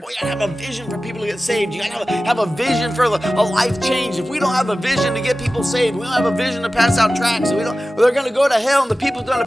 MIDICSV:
0, 0, Header, 1, 2, 480
1, 0, Start_track
1, 0, Key_signature, -5, "major"
1, 0, Tempo, 1255230
1, 91, Time_signature, 4, 2, 24, 8
1, 568, Tempo, 1192843
1, 1048, Tempo, 1162791
1, 2488, Tempo, 1279318
1, 3719, End_track
2, 0, Start_track
2, 0, Title_t, "Upright piano"
2, 0, Program_c, 0, 0
2, 83, Note_on_c, 0, 73, 62
2, 88, Note_on_c, 0, 37, 37
2, 167, Control_c, 0, 64, 127
2, 336, Note_on_c, 0, 53, 28
2, 338, Note_on_c, 0, 68, 29
2, 554, Note_off_c, 0, 53, 0
2, 555, Note_off_c, 0, 68, 0
2, 569, Note_on_c, 0, 68, 32
2, 571, Note_on_c, 0, 56, 29
2, 796, Note_off_c, 0, 56, 0
2, 796, Note_off_c, 0, 68, 0
2, 807, Note_off_c, 0, 73, 0
2, 807, Note_on_c, 0, 78, 70
2, 813, Note_on_c, 0, 53, 34
2, 815, Note_on_c, 0, 68, 38
2, 1031, Note_off_c, 0, 37, 0
2, 1034, Note_off_c, 0, 53, 0
2, 1034, Note_off_c, 0, 68, 0
2, 1043, Note_on_c, 0, 77, 68
2, 1046, Note_off_c, 0, 78, 0
2, 1052, Note_on_c, 0, 39, 47
2, 1056, Control_c, 0, 64, 0
2, 1119, Control_c, 0, 64, 127
2, 1278, Note_on_c, 0, 75, 68
2, 1283, Note_off_c, 0, 77, 0
2, 1284, Note_on_c, 0, 54, 36
2, 1287, Note_on_c, 0, 66, 41
2, 1507, Note_off_c, 0, 54, 0
2, 1508, Note_off_c, 0, 66, 0
2, 1518, Note_on_c, 0, 72, 67
2, 1520, Note_off_c, 0, 75, 0
2, 1524, Note_on_c, 0, 60, 37
2, 1524, Note_on_c, 0, 66, 37
2, 1748, Note_off_c, 0, 60, 0
2, 1748, Note_off_c, 0, 66, 0
2, 1762, Note_on_c, 0, 54, 44
2, 1764, Note_on_c, 0, 66, 43
2, 1986, Note_off_c, 0, 54, 0
2, 1988, Note_off_c, 0, 66, 0
2, 1989, Note_off_c, 0, 39, 0
2, 1990, Note_on_c, 0, 37, 50
2, 1996, Note_on_c, 0, 73, 87
2, 2001, Note_off_c, 0, 72, 0
2, 2011, Control_c, 0, 64, 0
2, 2074, Control_c, 0, 64, 127
2, 2248, Note_on_c, 0, 53, 38
2, 2250, Note_on_c, 0, 61, 41
2, 2467, Note_off_c, 0, 37, 0
2, 2474, Note_off_c, 0, 53, 0
2, 2475, Note_off_c, 0, 61, 0
2, 2485, Note_off_c, 0, 73, 0
2, 2487, Note_on_c, 0, 75, 72
2, 2493, Note_on_c, 0, 42, 54
2, 2495, Control_c, 0, 64, 0
2, 2554, Control_c, 0, 64, 127
2, 2716, Note_on_c, 0, 77, 71
2, 2721, Note_off_c, 0, 75, 0
2, 2721, Note_on_c, 0, 54, 35
2, 2723, Note_on_c, 0, 61, 38
2, 2836, Note_on_c, 0, 78, 68
2, 2839, Note_off_c, 0, 77, 0
2, 2946, Note_on_c, 0, 44, 34
2, 2949, Note_off_c, 0, 54, 0
2, 2950, Note_off_c, 0, 61, 0
2, 2951, Note_on_c, 0, 51, 31
2, 2952, Note_off_c, 0, 42, 0
2, 2957, Note_on_c, 0, 56, 30
2, 2961, Note_on_c, 0, 60, 29
2, 2961, Note_on_c, 0, 75, 63
2, 2962, Note_off_c, 0, 78, 0
2, 2971, Control_c, 0, 64, 0
2, 3054, Control_c, 0, 64, 127
2, 3448, Note_off_c, 0, 75, 0
2, 3559, Note_on_c, 0, 78, 60
2, 3680, Note_on_c, 0, 77, 63
2, 3684, Note_off_c, 0, 78, 0
2, 3719, Note_off_c, 0, 44, 0
2, 3719, Note_off_c, 0, 51, 0
2, 3719, Note_off_c, 0, 56, 0
2, 3719, Note_off_c, 0, 60, 0
2, 3719, Note_off_c, 0, 77, 0
2, 3719, End_track
0, 0, End_of_file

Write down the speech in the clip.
Boy, you gotta have a vision for people to get saved. You gotta have a, have a vision for a life change. If we don't have a vision to get people saved, we don't have a vision to pass out tracts, we don't, they're gonna go to hell and the people's gonna